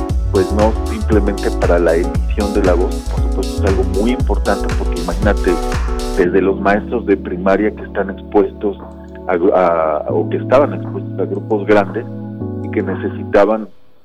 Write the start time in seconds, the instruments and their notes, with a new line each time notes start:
Already playing: ambient pad A4 C#5 E5 F#5
0.09 analog synth bass D2, kick, closed hi-hat
0.24 analog synth bass F#2
0.35 tine electric piano C#4 E4 F#4, closed hi-hat, open hi-hat
0.50 analog synth bass D2, closed hi-hat
0.60 kick, snare, clap, closed hi-hat
0.75 tine electric piano C#4 E4 F#4, closed hi-hat
0.86 closed hi-hat, open hi-hat
1.01 analog synth bass D2, closed hi-hat
1.12 tine electric piano C#4 E4 F#4, kick, closed hi-hat
1.27 analog synth bass A1, closed hi-hat
1.37 closed hi-hat, open hi-hat
1.52 closed hi-hat
1.63 tine electric piano B3, kick, snare, clap, closed hi-hat
1.78 analog synth bass A1, closed hi-hat
1.88 ambient pad B4 G#5, closed hi-hat, open hi-hat
2.03 tine electric piano B3 C#4 G#4, closed hi-hat
2.15 analog synth bass A1, kick, closed hi-hat
2.29 analog synth bass C#2
2.40 tine electric piano B3 C#4 G#4, closed hi-hat, open hi-hat
2.55 analog synth bass A1, closed hi-hat
2.65 kick, snare, clap, closed hi-hat
2.80 tine electric piano B3 C#4 G#4, closed hi-hat
2.91 closed hi-hat, open hi-hat
3.06 analog synth bass A1, snare, closed hi-hat
3.17 tine electric piano B3 C#4 G#4, kick, closed hi-hat
3.32 closed hi-hat
3.43 closed hi-hat, open hi-hat
3.57 analog synth bass E2, closed hi-hat
3.68 tine electric piano B3 C#4 G#4, kick, snare, clap, closed hi-hat
3.83 closed hi-hat
3.94 analog synth bass E1, closed hi-hat, open hi-hat
4.09 tine electric piano B3 C#4 G#4, closed hi-hat
4.20 analog synth bass G1, ambient pad D5 F#5 A5, kick, closed hi-hat
4.34 analog synth bass B1, closed hi-hat
4.45 tine electric piano B3 F#4 A4, closed hi-hat, open hi-hat
4.60 analog synth bass G1, closed hi-hat
4.70 kick, snare, clap, closed hi-hat, open hi-hat
4.85 tine electric piano B3 F#4 A4, closed hi-hat
4.96 snare, closed hi-hat, open hi-hat
5.11 analog synth bass G1, snare, closed hi-hat
5.22 tine electric piano B3 F#4 A4, kick, snare, closed hi-hat
5.37 analog synth bass D1, snare, closed hi-hat, open hi-hat
5.47 tine electric piano B3 F#4 A4, snare, closed hi-hat, open hi-hat
5.55 snare, closed hi-hat
5.62 tine electric piano B3 F#4 A4, snare, closed hi-hat
5.68 snare, closed hi-hat
5.73 kick, snare, clap, closed hi-hat
5.88 analog synth bass D1, tine electric piano B3 F#4 A4, closed hi-hat
5.99 snare, closed hi-hat, open hi-hat
6.14 snare, closed hi-hat
6.24 tine electric piano D2 F#3 A3 C#4 E4, ambient pad F#4 C#5 E5 A5, string machine F#6
6.76 clap
7.78 clap
8.81 clap
9.83 clap
10.09 tine electric piano A2 G#3 B3 C#4 E4, ambient pad G#3 B4 G#5
10.86 clap
11.88 clap
12.40 tine electric piano G2 A3 B3 D4 F#4, ambient pad G3 B4 F#5
12.91 clap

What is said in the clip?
pues no simplemente para la emisión de la voz, por supuesto es algo muy importante porque imagínate desde los maestros de primaria que están expuestos a, o que estaban expuestos a grupos grandes y que necesitaban